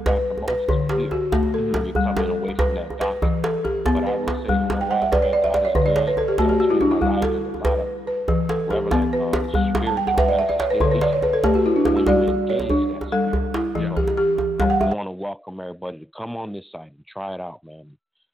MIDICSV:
0, 0, Header, 1, 3, 480
1, 0, Start_track
1, 0, Tempo, 421053
1, 2239, Time_signature, 12, 3, 24, 8
1, 17040, End_track
2, 0, Start_track
2, 0, Title_t, "Balafon"
2, 0, Program_c, 0, 12
2, 0, Note_on_c, 0, 69, 61
2, 68, Note_on_c, 0, 71, 66
2, 314, Note_off_c, 0, 69, 0
2, 535, Note_off_c, 0, 71, 0
2, 549, Note_on_c, 0, 71, 58
2, 794, Note_on_c, 0, 50, 74
2, 1034, Note_off_c, 0, 71, 0
2, 1034, Note_on_c, 0, 67, 66
2, 1273, Note_on_c, 0, 66, 64
2, 1276, Note_off_c, 0, 50, 0
2, 1512, Note_on_c, 0, 57, 74
2, 1755, Note_on_c, 0, 69, 62
2, 1757, Note_off_c, 0, 67, 0
2, 1995, Note_off_c, 0, 57, 0
2, 1996, Note_off_c, 0, 66, 0
2, 2236, Note_on_c, 0, 55, 74
2, 2464, Note_off_c, 0, 69, 0
2, 2478, Note_on_c, 0, 69, 60
2, 2717, Note_off_c, 0, 55, 0
2, 2955, Note_on_c, 0, 71, 67
2, 3198, Note_off_c, 0, 69, 0
2, 3423, Note_off_c, 0, 71, 0
2, 3437, Note_on_c, 0, 71, 59
2, 3676, Note_on_c, 0, 52, 72
2, 3918, Note_off_c, 0, 71, 0
2, 3919, Note_on_c, 0, 69, 63
2, 4155, Note_on_c, 0, 67, 57
2, 4158, Note_off_c, 0, 52, 0
2, 4399, Note_on_c, 0, 59, 77
2, 4635, Note_on_c, 0, 71, 58
2, 4639, Note_off_c, 0, 69, 0
2, 4877, Note_off_c, 0, 67, 0
2, 4879, Note_off_c, 0, 59, 0
2, 5120, Note_on_c, 0, 55, 77
2, 5357, Note_off_c, 0, 71, 0
2, 5483, Note_on_c, 0, 79, 61
2, 5595, Note_on_c, 0, 78, 66
2, 5600, Note_off_c, 0, 55, 0
2, 5705, Note_off_c, 0, 79, 0
2, 5720, Note_on_c, 0, 76, 61
2, 5820, Note_off_c, 0, 78, 0
2, 5834, Note_on_c, 0, 71, 69
2, 5834, Note_on_c, 0, 74, 60
2, 5943, Note_off_c, 0, 76, 0
2, 5955, Note_on_c, 0, 73, 60
2, 6060, Note_off_c, 0, 74, 0
2, 6077, Note_on_c, 0, 74, 69
2, 6181, Note_off_c, 0, 73, 0
2, 6199, Note_on_c, 0, 76, 64
2, 6299, Note_off_c, 0, 74, 0
2, 6313, Note_on_c, 0, 74, 64
2, 6318, Note_off_c, 0, 71, 0
2, 6423, Note_off_c, 0, 76, 0
2, 6438, Note_on_c, 0, 73, 62
2, 6540, Note_off_c, 0, 74, 0
2, 6556, Note_on_c, 0, 50, 76
2, 6559, Note_on_c, 0, 71, 68
2, 6663, Note_off_c, 0, 73, 0
2, 6678, Note_on_c, 0, 74, 64
2, 6783, Note_off_c, 0, 71, 0
2, 6796, Note_on_c, 0, 73, 65
2, 6902, Note_off_c, 0, 74, 0
2, 6925, Note_on_c, 0, 71, 64
2, 7022, Note_off_c, 0, 73, 0
2, 7039, Note_off_c, 0, 50, 0
2, 7044, Note_on_c, 0, 69, 65
2, 7146, Note_off_c, 0, 71, 0
2, 7162, Note_on_c, 0, 67, 68
2, 7266, Note_off_c, 0, 69, 0
2, 7282, Note_on_c, 0, 66, 70
2, 7287, Note_on_c, 0, 57, 79
2, 7385, Note_off_c, 0, 67, 0
2, 7402, Note_on_c, 0, 67, 59
2, 7505, Note_off_c, 0, 66, 0
2, 7523, Note_on_c, 0, 66, 71
2, 7625, Note_off_c, 0, 67, 0
2, 7642, Note_on_c, 0, 64, 66
2, 7746, Note_off_c, 0, 66, 0
2, 7759, Note_on_c, 0, 62, 68
2, 7764, Note_off_c, 0, 57, 0
2, 7865, Note_off_c, 0, 64, 0
2, 7879, Note_on_c, 0, 64, 68
2, 7984, Note_off_c, 0, 62, 0
2, 7998, Note_on_c, 0, 55, 73
2, 8104, Note_off_c, 0, 64, 0
2, 8241, Note_on_c, 0, 69, 62
2, 8481, Note_off_c, 0, 55, 0
2, 8717, Note_on_c, 0, 71, 69
2, 8963, Note_off_c, 0, 69, 0
2, 9189, Note_off_c, 0, 71, 0
2, 9203, Note_on_c, 0, 71, 60
2, 9444, Note_on_c, 0, 52, 78
2, 9684, Note_off_c, 0, 71, 0
2, 9684, Note_on_c, 0, 69, 60
2, 9924, Note_off_c, 0, 52, 0
2, 9927, Note_on_c, 0, 67, 59
2, 10167, Note_on_c, 0, 59, 82
2, 10405, Note_off_c, 0, 69, 0
2, 10408, Note_on_c, 0, 71, 65
2, 10646, Note_off_c, 0, 59, 0
2, 10647, Note_off_c, 0, 67, 0
2, 10886, Note_on_c, 0, 55, 78
2, 11127, Note_off_c, 0, 71, 0
2, 11249, Note_on_c, 0, 81, 65
2, 11366, Note_off_c, 0, 55, 0
2, 11368, Note_on_c, 0, 79, 63
2, 11471, Note_off_c, 0, 81, 0
2, 11484, Note_on_c, 0, 78, 65
2, 11590, Note_off_c, 0, 79, 0
2, 11605, Note_on_c, 0, 71, 69
2, 11606, Note_on_c, 0, 76, 63
2, 11708, Note_off_c, 0, 78, 0
2, 11725, Note_on_c, 0, 74, 65
2, 11827, Note_off_c, 0, 76, 0
2, 11840, Note_on_c, 0, 76, 71
2, 11944, Note_off_c, 0, 74, 0
2, 11958, Note_on_c, 0, 74, 62
2, 12066, Note_off_c, 0, 76, 0
2, 12082, Note_on_c, 0, 73, 59
2, 12086, Note_off_c, 0, 71, 0
2, 12185, Note_off_c, 0, 74, 0
2, 12202, Note_on_c, 0, 71, 68
2, 12307, Note_off_c, 0, 73, 0
2, 12323, Note_on_c, 0, 50, 77
2, 12323, Note_on_c, 0, 69, 64
2, 12427, Note_off_c, 0, 71, 0
2, 12442, Note_on_c, 0, 71, 63
2, 12548, Note_off_c, 0, 69, 0
2, 12557, Note_on_c, 0, 74, 69
2, 12667, Note_off_c, 0, 71, 0
2, 12685, Note_on_c, 0, 73, 62
2, 12784, Note_off_c, 0, 74, 0
2, 12804, Note_off_c, 0, 50, 0
2, 12804, Note_on_c, 0, 71, 66
2, 12909, Note_off_c, 0, 73, 0
2, 12921, Note_on_c, 0, 69, 64
2, 13028, Note_off_c, 0, 71, 0
2, 13040, Note_on_c, 0, 57, 78
2, 13043, Note_on_c, 0, 67, 68
2, 13146, Note_off_c, 0, 69, 0
2, 13166, Note_on_c, 0, 66, 62
2, 13268, Note_off_c, 0, 67, 0
2, 13289, Note_on_c, 0, 64, 66
2, 13390, Note_off_c, 0, 66, 0
2, 13405, Note_on_c, 0, 62, 67
2, 13511, Note_off_c, 0, 64, 0
2, 13523, Note_off_c, 0, 57, 0
2, 13524, Note_on_c, 0, 64, 62
2, 13629, Note_off_c, 0, 62, 0
2, 13642, Note_on_c, 0, 66, 67
2, 13748, Note_off_c, 0, 64, 0
2, 13766, Note_on_c, 0, 55, 77
2, 13767, Note_on_c, 0, 74, 69
2, 13867, Note_off_c, 0, 66, 0
2, 14245, Note_on_c, 0, 73, 60
2, 14246, Note_off_c, 0, 55, 0
2, 14480, Note_on_c, 0, 62, 73
2, 14486, Note_off_c, 0, 74, 0
2, 14959, Note_on_c, 0, 69, 59
2, 14960, Note_on_c, 0, 55, 73
2, 14962, Note_off_c, 0, 62, 0
2, 14965, Note_off_c, 0, 73, 0
2, 15202, Note_off_c, 0, 55, 0
2, 15439, Note_on_c, 0, 64, 61
2, 15441, Note_off_c, 0, 69, 0
2, 15677, Note_on_c, 0, 52, 72
2, 15920, Note_on_c, 0, 67, 67
2, 16145, Note_off_c, 0, 67, 0
2, 16159, Note_off_c, 0, 52, 0
2, 16159, Note_on_c, 0, 67, 76
2, 16161, Note_off_c, 0, 64, 0
2, 16639, Note_on_c, 0, 55, 80
2, 16640, Note_off_c, 0, 67, 0
2, 16757, Note_on_c, 0, 78, 66
2, 16878, Note_on_c, 0, 76, 70
2, 16982, Note_off_c, 0, 78, 0
2, 17002, Note_on_c, 0, 78, 61
2, 17040, Note_off_c, 0, 55, 0
2, 17040, Note_off_c, 0, 76, 0
2, 17040, Note_off_c, 0, 78, 0
2, 17040, End_track
3, 0, Start_track
3, 0, Title_t, "Djembe"
3, 68, Note_on_c, 9, 62, 67
3, 68, Note_on_c, 9, 64, 71
3, 182, Note_off_c, 9, 62, 0
3, 182, Note_off_c, 9, 64, 0
3, 189, Note_on_c, 9, 62, 22
3, 303, Note_off_c, 9, 62, 0
3, 428, Note_on_c, 9, 62, 21
3, 428, Note_on_c, 9, 63, 52
3, 542, Note_off_c, 9, 62, 0
3, 542, Note_off_c, 9, 63, 0
3, 544, Note_on_c, 9, 62, 68
3, 658, Note_off_c, 9, 62, 0
3, 664, Note_on_c, 9, 62, 21
3, 778, Note_off_c, 9, 62, 0
3, 781, Note_on_c, 9, 62, 21
3, 781, Note_on_c, 9, 63, 69
3, 781, Note_on_c, 9, 64, 67
3, 895, Note_off_c, 9, 62, 0
3, 895, Note_off_c, 9, 63, 0
3, 895, Note_off_c, 9, 64, 0
3, 906, Note_on_c, 9, 62, 22
3, 1019, Note_off_c, 9, 62, 0
3, 1019, Note_on_c, 9, 62, 64
3, 1133, Note_off_c, 9, 62, 0
3, 1266, Note_on_c, 9, 63, 63
3, 1380, Note_off_c, 9, 63, 0
3, 1509, Note_on_c, 9, 62, 67
3, 1509, Note_on_c, 9, 64, 67
3, 1623, Note_off_c, 9, 62, 0
3, 1623, Note_off_c, 9, 64, 0
3, 1628, Note_on_c, 9, 63, 49
3, 1742, Note_off_c, 9, 63, 0
3, 1747, Note_on_c, 9, 62, 20
3, 1861, Note_off_c, 9, 62, 0
3, 1983, Note_on_c, 9, 62, 72
3, 1983, Note_on_c, 9, 63, 66
3, 2097, Note_off_c, 9, 62, 0
3, 2097, Note_off_c, 9, 63, 0
3, 2109, Note_on_c, 9, 62, 22
3, 2223, Note_off_c, 9, 62, 0
3, 2224, Note_on_c, 9, 64, 67
3, 2338, Note_off_c, 9, 64, 0
3, 2469, Note_on_c, 9, 62, 72
3, 2469, Note_on_c, 9, 63, 70
3, 2583, Note_off_c, 9, 62, 0
3, 2583, Note_off_c, 9, 63, 0
3, 2594, Note_on_c, 9, 62, 24
3, 2708, Note_off_c, 9, 62, 0
3, 2831, Note_on_c, 9, 63, 50
3, 2945, Note_off_c, 9, 63, 0
3, 2950, Note_on_c, 9, 62, 69
3, 2950, Note_on_c, 9, 64, 75
3, 3064, Note_off_c, 9, 62, 0
3, 3064, Note_off_c, 9, 64, 0
3, 3074, Note_on_c, 9, 62, 21
3, 3188, Note_off_c, 9, 62, 0
3, 3310, Note_on_c, 9, 63, 54
3, 3424, Note_off_c, 9, 63, 0
3, 3432, Note_on_c, 9, 62, 73
3, 3546, Note_off_c, 9, 62, 0
3, 3674, Note_on_c, 9, 63, 69
3, 3674, Note_on_c, 9, 64, 66
3, 3788, Note_off_c, 9, 63, 0
3, 3788, Note_off_c, 9, 64, 0
3, 3919, Note_on_c, 9, 62, 67
3, 4033, Note_off_c, 9, 62, 0
3, 4160, Note_on_c, 9, 63, 62
3, 4274, Note_off_c, 9, 63, 0
3, 4396, Note_on_c, 9, 62, 60
3, 4396, Note_on_c, 9, 64, 64
3, 4510, Note_off_c, 9, 62, 0
3, 4510, Note_off_c, 9, 64, 0
3, 4522, Note_on_c, 9, 63, 54
3, 4636, Note_off_c, 9, 63, 0
3, 4638, Note_on_c, 9, 62, 21
3, 4752, Note_off_c, 9, 62, 0
3, 4875, Note_on_c, 9, 62, 68
3, 4875, Note_on_c, 9, 63, 59
3, 4989, Note_off_c, 9, 62, 0
3, 4989, Note_off_c, 9, 63, 0
3, 5115, Note_on_c, 9, 64, 61
3, 5229, Note_off_c, 9, 64, 0
3, 5357, Note_on_c, 9, 62, 64
3, 5357, Note_on_c, 9, 63, 69
3, 5471, Note_off_c, 9, 62, 0
3, 5471, Note_off_c, 9, 63, 0
3, 5481, Note_on_c, 9, 62, 22
3, 5595, Note_off_c, 9, 62, 0
3, 5722, Note_on_c, 9, 63, 47
3, 5836, Note_off_c, 9, 63, 0
3, 5843, Note_on_c, 9, 62, 66
3, 5843, Note_on_c, 9, 64, 66
3, 5957, Note_off_c, 9, 62, 0
3, 5957, Note_off_c, 9, 64, 0
3, 5963, Note_on_c, 9, 62, 21
3, 6077, Note_off_c, 9, 62, 0
3, 6199, Note_on_c, 9, 63, 51
3, 6313, Note_off_c, 9, 63, 0
3, 6317, Note_on_c, 9, 62, 64
3, 6431, Note_off_c, 9, 62, 0
3, 6556, Note_on_c, 9, 63, 58
3, 6556, Note_on_c, 9, 64, 62
3, 6670, Note_off_c, 9, 63, 0
3, 6670, Note_off_c, 9, 64, 0
3, 6792, Note_on_c, 9, 62, 65
3, 6906, Note_off_c, 9, 62, 0
3, 7034, Note_on_c, 9, 63, 54
3, 7148, Note_off_c, 9, 63, 0
3, 7275, Note_on_c, 9, 62, 57
3, 7275, Note_on_c, 9, 64, 58
3, 7389, Note_off_c, 9, 62, 0
3, 7389, Note_off_c, 9, 64, 0
3, 7395, Note_on_c, 9, 63, 46
3, 7509, Note_off_c, 9, 63, 0
3, 7519, Note_on_c, 9, 62, 17
3, 7633, Note_off_c, 9, 62, 0
3, 7760, Note_on_c, 9, 63, 57
3, 7874, Note_off_c, 9, 63, 0
3, 7995, Note_on_c, 9, 64, 55
3, 8109, Note_off_c, 9, 64, 0
3, 8232, Note_on_c, 9, 62, 63
3, 8232, Note_on_c, 9, 63, 59
3, 8346, Note_off_c, 9, 62, 0
3, 8346, Note_off_c, 9, 63, 0
3, 8595, Note_on_c, 9, 63, 44
3, 8709, Note_off_c, 9, 63, 0
3, 8718, Note_on_c, 9, 62, 64
3, 8718, Note_on_c, 9, 64, 62
3, 8832, Note_off_c, 9, 62, 0
3, 8832, Note_off_c, 9, 64, 0
3, 8839, Note_on_c, 9, 62, 20
3, 8953, Note_off_c, 9, 62, 0
3, 9439, Note_on_c, 9, 63, 65
3, 9439, Note_on_c, 9, 64, 62
3, 9553, Note_off_c, 9, 63, 0
3, 9553, Note_off_c, 9, 64, 0
3, 9681, Note_on_c, 9, 62, 63
3, 9795, Note_off_c, 9, 62, 0
3, 9922, Note_on_c, 9, 63, 61
3, 10036, Note_off_c, 9, 63, 0
3, 10160, Note_on_c, 9, 62, 66
3, 10160, Note_on_c, 9, 64, 67
3, 10274, Note_off_c, 9, 62, 0
3, 10274, Note_off_c, 9, 64, 0
3, 10283, Note_on_c, 9, 63, 52
3, 10397, Note_off_c, 9, 63, 0
3, 10399, Note_on_c, 9, 62, 21
3, 10513, Note_off_c, 9, 62, 0
3, 10640, Note_on_c, 9, 62, 69
3, 10640, Note_on_c, 9, 63, 67
3, 10754, Note_off_c, 9, 62, 0
3, 10754, Note_off_c, 9, 63, 0
3, 10873, Note_on_c, 9, 64, 70
3, 10987, Note_off_c, 9, 64, 0
3, 11113, Note_on_c, 9, 62, 72
3, 11113, Note_on_c, 9, 63, 74
3, 11227, Note_off_c, 9, 62, 0
3, 11227, Note_off_c, 9, 63, 0
3, 11480, Note_on_c, 9, 62, 20
3, 11480, Note_on_c, 9, 63, 51
3, 11594, Note_off_c, 9, 62, 0
3, 11594, Note_off_c, 9, 63, 0
3, 11600, Note_on_c, 9, 62, 71
3, 11600, Note_on_c, 9, 64, 71
3, 11714, Note_off_c, 9, 62, 0
3, 11714, Note_off_c, 9, 64, 0
3, 11964, Note_on_c, 9, 63, 54
3, 12078, Note_off_c, 9, 63, 0
3, 12080, Note_on_c, 9, 62, 70
3, 12194, Note_off_c, 9, 62, 0
3, 12317, Note_on_c, 9, 63, 65
3, 12317, Note_on_c, 9, 64, 64
3, 12431, Note_off_c, 9, 63, 0
3, 12431, Note_off_c, 9, 64, 0
3, 12555, Note_on_c, 9, 62, 66
3, 12669, Note_off_c, 9, 62, 0
3, 12795, Note_on_c, 9, 63, 62
3, 12909, Note_off_c, 9, 63, 0
3, 12919, Note_on_c, 9, 62, 22
3, 13033, Note_off_c, 9, 62, 0
3, 13037, Note_on_c, 9, 62, 60
3, 13037, Note_on_c, 9, 64, 62
3, 13151, Note_off_c, 9, 62, 0
3, 13151, Note_off_c, 9, 64, 0
3, 13154, Note_on_c, 9, 62, 20
3, 13154, Note_on_c, 9, 63, 50
3, 13268, Note_off_c, 9, 62, 0
3, 13268, Note_off_c, 9, 63, 0
3, 13271, Note_on_c, 9, 62, 20
3, 13385, Note_off_c, 9, 62, 0
3, 13512, Note_on_c, 9, 62, 60
3, 13512, Note_on_c, 9, 63, 65
3, 13626, Note_off_c, 9, 62, 0
3, 13626, Note_off_c, 9, 63, 0
3, 13754, Note_on_c, 9, 62, 58
3, 13754, Note_on_c, 9, 64, 57
3, 13868, Note_off_c, 9, 62, 0
3, 13868, Note_off_c, 9, 64, 0
3, 13995, Note_on_c, 9, 62, 20
3, 13995, Note_on_c, 9, 63, 61
3, 14109, Note_off_c, 9, 62, 0
3, 14109, Note_off_c, 9, 63, 0
3, 14114, Note_on_c, 9, 62, 21
3, 14228, Note_off_c, 9, 62, 0
3, 14357, Note_on_c, 9, 62, 45
3, 14357, Note_on_c, 9, 63, 42
3, 14471, Note_off_c, 9, 62, 0
3, 14471, Note_off_c, 9, 63, 0
3, 14472, Note_on_c, 9, 64, 64
3, 14586, Note_off_c, 9, 64, 0
3, 14717, Note_on_c, 9, 62, 20
3, 14831, Note_off_c, 9, 62, 0
3, 14833, Note_on_c, 9, 62, 46
3, 14833, Note_on_c, 9, 63, 46
3, 14947, Note_off_c, 9, 62, 0
3, 14947, Note_off_c, 9, 63, 0
3, 15199, Note_on_c, 9, 63, 61
3, 15199, Note_on_c, 9, 64, 61
3, 15313, Note_off_c, 9, 63, 0
3, 15313, Note_off_c, 9, 64, 0
3, 15439, Note_on_c, 9, 62, 65
3, 15553, Note_off_c, 9, 62, 0
3, 15561, Note_on_c, 9, 62, 20
3, 15675, Note_off_c, 9, 62, 0
3, 15678, Note_on_c, 9, 63, 61
3, 15792, Note_off_c, 9, 63, 0
3, 15923, Note_on_c, 9, 64, 65
3, 16037, Note_off_c, 9, 64, 0
3, 16045, Note_on_c, 9, 62, 48
3, 16045, Note_on_c, 9, 63, 50
3, 16159, Note_off_c, 9, 62, 0
3, 16159, Note_off_c, 9, 63, 0
3, 16165, Note_on_c, 9, 62, 21
3, 16279, Note_off_c, 9, 62, 0
3, 16397, Note_on_c, 9, 63, 64
3, 16511, Note_off_c, 9, 63, 0
3, 16639, Note_on_c, 9, 62, 66
3, 16639, Note_on_c, 9, 64, 63
3, 16753, Note_off_c, 9, 62, 0
3, 16753, Note_off_c, 9, 64, 0
3, 16880, Note_on_c, 9, 62, 21
3, 16880, Note_on_c, 9, 63, 71
3, 16994, Note_off_c, 9, 62, 0
3, 16994, Note_off_c, 9, 63, 0
3, 16998, Note_on_c, 9, 62, 23
3, 17040, Note_off_c, 9, 62, 0
3, 17040, End_track
0, 0, End_of_file